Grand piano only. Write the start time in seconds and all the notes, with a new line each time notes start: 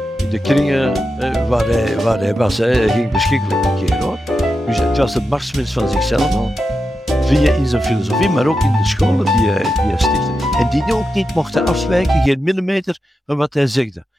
Already playing: C5
0.44 G3 B3 D4 F#4
0.49 D5
0.83 G3 B3 D4 F#4 E5
0.97 F#5
1.22 G5
1.35 B4 E5
1.60 C#5
1.73 B3 C#4 E4 G4
1.98 D5
2.11 A#4 E5
2.74 B3 D4 F#4 A4
2.89 D5 F#5
3.15 A5
3.50 B3 D4 F#4 A4 A5
3.65 D5 G5
3.92 F#5
4.28 B3 D4 F4 G#4 D5
4.42 G#4 E5
4.67 G#4 F5
4.78 B3 D4 F4 G#4
5.80 B3 C4 E4 G4
5.96 C5 A5
6.21 F#5
6.58 C5 E5
7.08 B3 C4 E4 G4 D5
7.35 C5
7.47 F#4 D5
7.74 E5
7.86 F#5
8.09 A3 C4 E4 F#4 A5
8.50 B5
8.57 A5
8.63 G5
8.74 A5
9.01 B4 F#5
9.27 A5
9.65 A5
9.78 B4 G5
10.02 A3 B3 D4 F#4 A5
10.42 B5
10.54 F5 A#5
10.80 F5 A#5
11.54 A#3 B3 D#4 F4
12.08 E5 G5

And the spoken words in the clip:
in de kringen eh, waar, hij, waar hij was. Hè. Hij ging beschikkelijk tekeer hoor. Dus het was een machtsmens van zichzelf al. Via in zijn filosofie, maar ook in de scholen die hij, die hij stichtte. En die ook niet mochten afwijken, geen millimeter van wat hij zegde.